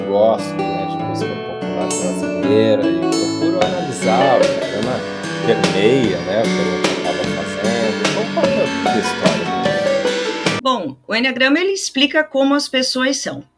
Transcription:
Already playing: G2 B4
0.00 B3
0.38 E3 D4
0.59 G4
0.79 G2
0.99 A2
1.20 B2 A3
1.61 F#3 D4
1.81 F#4
1.90 A4
2.01 F#2
2.23 D4
2.43 A2 C#4
2.82 E3 E4
3.02 F#4
3.12 A4
3.21 A2
3.42 E4
3.61 F#2 A3 F#5, kick, ride
4.01 F#3 C#4, ride
4.21 A4 D5
4.41 C#3 C#5, snare, ride
4.62 C#4 E5, ride
4.82 G2 B3, kick, ride
5.23 E3 D4, ride
5.44 G4
5.64 G2, snare, ride
5.85 D4
6.03 B2 A3, kick, ride
6.44 F#3 D4, ride
6.65 A4
6.84 F#2, snare, ride
7.04 D4, ride
7.24 G2 A3, kick, ride
7.64 G3 D4, ride
7.84 A4
8.04 D3, snare, ride
8.25 D4
8.43 F#1 F#2 C#3 F#3 A3 C#4 F#4 A4 C#5, kick, ride
8.66 ride
8.84 F#3 A3 C#4 F#4 F#5, ride
9.04 F#3 A3 C#4 F#4 B4
9.23 F#1 F#3 A3 C#4 F#4 A4 E5, snare, ride
9.43 F#3 A3 C#4 F#4
9.63 G1 G3 D4 E4 G4 B4 D5, kick, ride
9.86 C#5, ride
10.05 G3 D4 E4 B4, ride
10.24 D4 E4 A4 B4
10.43 A1 G3 D4 E4 G4 B4, snare, ride

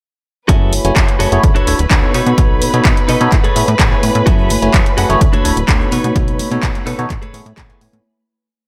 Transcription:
0.48 F#2 A3 E4 F#4 G#4 A4 B4 C#5 E5 G#5 B5, kick, closed hi-hat
0.73 F#1, open hi-hat
0.84 F#1 A3 E4 F#4 C#5 G#5, closed hi-hat
0.95 F#2 F#4 G#4 A4 E5, kick, clap, closed hi-hat
1.08 closed hi-hat
1.19 F#1 F#4 G#4 A4 C#5, open hi-hat
1.32 F#1 A3 E4 F#4 G#4 C#5, closed hi-hat
1.44 D2, kick, closed hi-hat
1.55 D1 D4 F#4 A4 C#5, closed hi-hat
1.67 D1 D4 E4 F#4 A4 C#5, open hi-hat
1.79 D1, closed hi-hat
1.90 D2 D4 F#4 A4 C#5, kick, clap, closed hi-hat
2.02 B3 D#4 F#4 A4 C#5
2.13 B2 D#4 A4 B4 C#5, open hi-hat
2.26 B2, closed hi-hat
2.37 B1 B3 D#4 F#4 A4 C#5, kick, closed hi-hat
2.62 B2, open hi-hat
2.73 B2 B3 D#4 F#4 A4 C#5, closed hi-hat
2.84 B1 D#4 A4 B4 D#5, kick, clap, closed hi-hat
2.97 closed hi-hat
3.08 B2 D#4 A4 B4 D#5, open hi-hat
3.20 B2 B3 D#4 F#4 A4 C#5, closed hi-hat
3.32 A1, kick, clap, closed hi-hat
3.44 A2 G#4 A4 B4 C#5, closed hi-hat
3.55 A2 B3 E4 G#4 A4 C#5, open hi-hat
3.68 A2, closed hi-hat
3.79 A1 G#4 A4 B4 C#5, kick, clap, closed hi-hat
3.91 A3 B3 E4 C#5 G#5
4.03 A2, open hi-hat
4.15 A2, closed hi-hat
4.26 F#2 A3 E4 F#4 G#4 A4 C#5 E5 G#5, kick, closed hi-hat, shaker
4.38 shaker
4.50 F#1, open hi-hat, high conga, shaker
4.62 F#1 A3 E4 F#4 C#5 G#5, closed hi-hat, shaker
4.73 F#2 F#4 G#4 A4 E5, kick, clap, closed hi-hat, shaker
4.86 closed hi-hat, high conga, shaker
4.97 F#1 F#4 G#4 A4 F#5, open hi-hat, shaker
5.09 F#1 A3 E4 F#4 G#4 C#5, closed hi-hat, low conga, shaker
5.21 D2, kick, closed hi-hat
5.33 D1 D4 F#4 A4 C#5, closed hi-hat, high conga
5.44 D1 D4 E4 F#4 A4 C#5, open hi-hat, shaker
5.56 D1, closed hi-hat, shaker
5.68 D2 D4 F#4 A4 C#5, kick, clap, closed hi-hat, high conga, shaker
5.80 B3 D#4 F#4 A4 C#5, shaker
5.91 B2 D#4 A4 B4 C#5, open hi-hat, low conga, shaker
6.04 B2, closed hi-hat, high conga, shaker
6.15 B1 B3 D#4 F#4 A4 C#5, kick, closed hi-hat, shaker
6.28 closed hi-hat, shaker
6.39 B2, open hi-hat, high conga, shaker
6.51 B2 B3 D#4 F#4 A4 C#5, closed hi-hat, shaker
6.62 B1 D#4 A4 B4 C#5, kick, clap, closed hi-hat, shaker
6.75 closed hi-hat, high conga, shaker
6.86 B2 D#4 A4 B4 C#5, open hi-hat, shaker
6.98 B2 B3 D#4 F#4 A4 C#5, closed hi-hat, low conga, shaker
7.10 A1, kick, clap, closed hi-hat, shaker
7.22 A2 G#4 A4 B4 C#5, closed hi-hat, high conga
7.33 A2 B3 E4 G#4 A4 C#5, open hi-hat, low conga, shaker
7.46 A2, closed hi-hat, shaker
7.57 A1 G#4 A4 B4 C#5, kick, clap, closed hi-hat, high conga, shaker
7.69 A3 B3 E4 C#5 G#5, closed hi-hat, low conga, shaker
7.81 A2, open hi-hat, shaker
7.93 A2, closed hi-hat, high conga, shaker

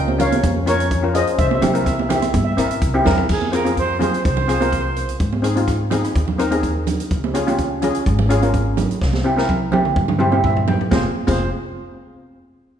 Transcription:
Already playing: C#2 D#5 G5
0.08 high conga
0.18 C#4 F4 A#4 C#5 F5, closed hi-hat, low conga
0.32 closed hi-hat, high conga
0.43 F2, kick, closed hi-hat, high conga
0.66 C#4 F4 A#4 C#5, cross-stick, closed hi-hat
0.80 closed hi-hat
0.91 kick, closed hi-hat
1.03 C#4 F4 A#4
1.14 C#4 F4 G#4 C5 D#5, closed hi-hat
1.27 closed hi-hat
1.38 C2 C5 E5, kick, closed hi-hat
1.47 E5
1.51 E5, high conga
1.62 C2 C4 E4 G4 E5, cross-stick, closed hi-hat, high conga, low conga
1.69 E5
1.73 C4 E4 A#4, closed hi-hat
1.78 E5
1.84 E5, kick, cross-stick, closed hi-hat
1.93 E5
1.99 E5, high conga
2.09 C4 E4 G4 E5, cross-stick, closed hi-hat, low conga
2.16 E5
2.22 E5, cross-stick, closed hi-hat, high conga
2.29 E5
2.34 G2 E5, kick, closed hi-hat, high conga
2.44 E5
2.52 E5
2.57 A#1 C4 E4 A#4 E5, cross-stick, closed hi-hat
2.68 E5, closed hi-hat
2.82 C2, kick, closed hi-hat
2.94 C4 E4 G4
3.04 E2 C4 E4 A#4, snare, low conga
3.17 floor tom
3.29 F2 G#4, kick, crash
3.42 high conga
3.52 C4 F4 G#4 A#4, cross-stick, closed hi-hat
3.65 C4 F4 G#4, closed hi-hat, high conga
3.77 C5, kick, closed hi-hat
3.99 C4 F4 G#4 C5, closed hi-hat, high conga, low conga
4.14 closed hi-hat
4.25 C2 C5, kick, closed hi-hat
4.37 low conga
4.48 C4 F4 G#4, cross-stick, closed hi-hat
4.60 C4 F4 A#4, closed hi-hat, high conga
4.72 kick, closed hi-hat
4.96 closed hi-hat
5.09 closed hi-hat
5.20 G#2, kick, closed hi-hat
5.33 high conga
5.42 C4 D#4 G#4, cross-stick, closed hi-hat
5.55 C4 D#4 F4, closed hi-hat, high conga
5.68 kick, cross-stick, closed hi-hat
5.91 C4 D#4 G#4, cross-stick, closed hi-hat, high conga, low conga
6.04 cross-stick, closed hi-hat
6.15 D#2, kick, closed hi-hat
6.28 low conga
6.38 C4 D#4 A#4, cross-stick, closed hi-hat
6.51 C4 D#4 G#4, closed hi-hat, high conga
6.63 kick, closed hi-hat
6.87 closed hi-hat, low conga
7.00 closed hi-hat
7.11 C#2, kick, closed hi-hat
7.24 high conga
7.34 C#4 F4 G#4, cross-stick, closed hi-hat
7.46 C#4 F4 G4, closed hi-hat, high conga
7.58 kick, closed hi-hat
7.82 C#4 F4 G#4, closed hi-hat, low conga
7.95 closed hi-hat
8.06 G#1, kick, closed hi-hat
8.19 low conga
8.29 C#4 F4 G#4, cross-stick, closed hi-hat
8.42 C#4 F4 A#4, closed hi-hat, high conga
8.54 kick, closed hi-hat
8.77 closed hi-hat, high conga, low conga
8.91 closed hi-hat
9.02 C2, kick, snare
9.13 snare, high conga
9.24 C4 E4 G4
9.36 C4 E4 A#4, snare
9.49 kick, high tom
9.72 C4 E4 G4, high tom, high conga, low conga
9.85 mid tom
9.96 G2, kick
10.08 mid tom, low conga
10.19 C4 E4 G4 C5, mid tom
10.32 C4 E4 G4, high conga
10.44 E5, kick, mid tom
10.56 floor tom
10.68 G5, floor tom, high conga, low conga
10.81 floor tom
10.91 F1 C4 F4 G#4 C5, kick, snare, high conga
11.27 F1 C4 F4 G#4 C5, kick, crash, high conga

